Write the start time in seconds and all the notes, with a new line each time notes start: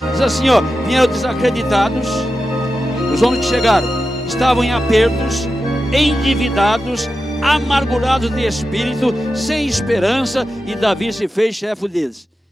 Already playing: D#2 D#3 A#3 C4 D#4 G4 D#5 A#5 F6
0.30 A3 A5 D#6
1.17 G3 G5
1.59 C2 C3 A3 C4 D#4 D#5 A5 D#6
2.04 C4 D#5 D#6
2.50 C4 D#5 D#6
2.96 C4 F4 D#5 D#6 F6
3.43 C4 D#5 D#6
3.84 C4 D#5 D#6
4.29 C#2 C#3 A#3 E4 G4 C#5 E6 G6
4.74 A#3 C#5 G6
5.17 A#3 C#5 G6
5.61 A#3 C#4 E4 G4 C#5 C#6 G6
6.07 A#3 C#5 G6
6.52 A#3 C#5 G6
6.94 D2 D3 A#3 D4 G4 A#4 D5 D6 G6
7.41 A#3 D5 G6
7.85 A#3 D5 A#5 G6
8.30 A3 C4 D4 F#4 C5 D5 A5 F#6
8.77 C4 D5 F#6
9.25 C4 D5 F#6
9.70 G1 G2 A#3 D4 G4 A#4 D5 G5 G6
9.75 G3
10.19 A#3 D5 G6
10.68 A#3 D5 G6
11.16 D5 G6
11.20 A#3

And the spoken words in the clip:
Diz assim, ó, vieram desacreditados, os homens que chegaram, estavam em apertos, endividados, amargurados de espírito, sem esperança, e Davi se fez chefe deles.